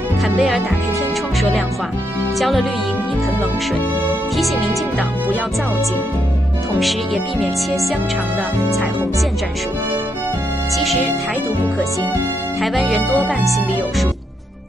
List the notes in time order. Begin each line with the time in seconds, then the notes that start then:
0.01 B3 D#4 G#4 B4
0.09 F#2 B2 F#3 B3 D#4 F#4 A4
0.31 F#3 B3 D#4 F#4
0.52 F#3 B3 D#4 F#4
0.61 B3 D#4 F#4
0.69 E2 B2 E3 G#3 B3 E4 G#4
0.91 E3 G#3 B3 E4
1.10 E3 G#3 B3 E4
1.20 E3 G#3 B3 E4
1.30 B1 E2 B2 E3 G#3 B3 E4 F#4
1.52 E3 G#3 B3 E4
1.71 E3 G#3 B3 E4
1.81 E3 G#3 B3 E4
1.91 C2 C3 E3 G3 C4 E4 G4
2.13 E3 G3 C4 E4
2.33 E3 G3 C4 E4
2.43 G3 C4 E4
2.51 G2 C3 E3 G3 C4 E4 G4 B4
2.72 E3 G3 C4 E4
2.92 E3 G3 C4 E4
3.02 G3 C4 E4
3.11 A1 A2 E3 A3 C#4 E4
3.15 E4 A4
3.32 E3 A3 C#4 E4
3.52 E3 A3 C#4 E4
3.64 A3 C#4 E4
3.72 E2 A2 E3 A3 C#4 E4 C#5
3.76 A4
3.94 E3 A3 C#4 E4
4.13 E3 A3 C#4 E4
4.23 A3 C#4 E4
4.32 E1 E2 B2 E3 G#3 B3 E4 F#4 G#4
4.53 E3 G#3 B3 F#4
4.71 E3 G#3 B3 F#4
4.82 E3 G#3 B3 F#4
4.91 B1 E2 B2 E3 G#3 B3 F#4 B4
4.95 G#4
5.14 E3 G#3 B3 F#4 G#4 B4
5.33 E3 G#3 B3 F#4 B4 D5
5.44 E3 G#3 B3 F#4
5.51 A1 A2 E3 A3 C#4 E4 A4 C#5
5.72 E3 A3 C#4 E4
5.94 E3 A3 C#4 E4
6.02 A3 E4
6.12 C#2 C#3 F3 G#3 B3 F4
6.34 F3 G#3 B3 F4
6.53 F3 G#3 B3 F4 D5
6.62 G#3 B3 F4
6.72 F#2 C#3 F#3 A3 C#4 F#4 C#5
6.95 A3 C#5
7.14 F#3 A3 C#4 D4 F#4 F#5
7.33 F#2 C#3 F#3 A3 C#4 F#4 F5
7.74 F#3 A3 C#4 F#4
7.93 A1 A2 E3 G3 C#4 G4 E5
8.34 E3 G3 C#4 G4
8.52 A2 E3 G3 A3 C#4 G4 C#5
8.92 G3 A3 C#4 G4 C#5
9.13 D2 D3 A3 D4 F#4 D5
9.34 G#3 B4
9.53 D3 A3 D4 F#4 C#5
9.73 D3 A3 D4 F#4 D5
10.14 A3 D4 F#4 F#5
10.33 C#2 C#3 F3 G#3 C#4 F4 F5
10.75 F3 G#3 C#4 F4
10.93 C#3 F3 G#3 C#4 F4
11.34 G#3 B3 C#4 F4 D5
11.54 F#2 C#3 F#3 A3 C#4 F#4 C#5
11.76 A3 C#5
11.95 F#3 A3 C#4 D4 F#4 F#5
12.13 F#2 C#3 F#3 A3 C#4 F#4 F5
12.54 F#3 A3 C#4 F#4
12.73 B1 B2 F#3 A3 D4 F#4 F#5
13.16 F#3 A3 D4 F#4
13.34 B2 F#3 A3 D4 F#4 A5
13.69 C#4 F5
13.73 B3 F#4 D5
13.77 A3 D4
13.93 C#2 C#3 F#3 G#3 B3 F#4 C#5